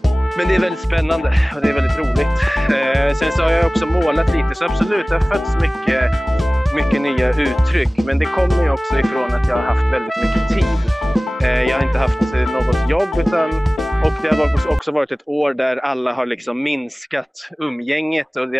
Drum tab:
CC |----------------|----------------|----------------|----------------|
HH |x-xx-xxxx-xx-xxx|xxxx-xxxxxox--xx|x-xx-xxxxxox--xx|xxxx-xxxxxox-xxx|
SD |---oo------ooo-o|---oo------ooo-o|---oo------ooo-o|---oo------ooo-o|
BD |o------o--o---o-|o-o---o--o-o----|o------o--o---o-|o-o---o--o-o----|

CC |----------------|x---------------|----------------|
HH |x-xx-xxx--------|-xxx--xxx-ox--xx|xxxx--xxx-ox-xxx|
SD |---oo--------ooo|---oo------ooo-o|---oo------ooo-o|
BD |o------o--------|o-o---o--o-o----|o------o--o---o-|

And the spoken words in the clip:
men det är väldigt spännande och det är väldigt roligt. Eh, sen så har jag också målat lite, så absolut, det har fötts mycket, mycket nya uttryck. Men det kommer ju också ifrån att jag har haft väldigt mycket tid. Eh, jag har inte haft något jobb utan och det har också varit ett år där alla har liksom minskat umgänget och det